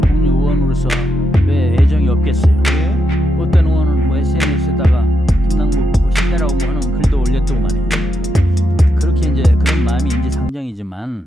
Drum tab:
HH |----------------|----------------|----------------|x-x-x-x-x-xxx-x-|
CP |--------x-------|--------x-------|--------x-------|--------x-------|
BD |o-----------o---|o-----o---------|o-----------o---|o-----o---------|

HH |x-x-x-x-x-xxx-x-|x-x-x-x-x-xxx-x-|
CP |--------x-------|--------x-------|
BD |o-----------o---|o-----o---------|